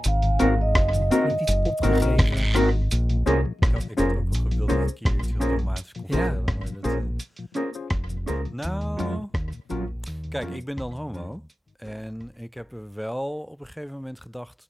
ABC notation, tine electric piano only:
X:1
M:4/4
L:1/16
Q:1/4=84
K:Bbm
V:1 name="Tine electric piano"
z2 [CEGB] z3 [CEGB] z3 [CEGB] [CEGB] z2 [CEGB] z | z2 [DFAc] z3 [DFAc] z3 [DFAc] z3 [DFAc] z | z2 [DFAc] z3 [DFAc] z3 [DFAc] [DFAc] z2 [DFAc] z | z2 [DFGB] z3 [DFGB] z3 [DFGB] z3 [DFGB] z |
z2 [CEGB] z3 [CEGB] z3 [CEGB] [CEGB] z2 [CEGB] z |]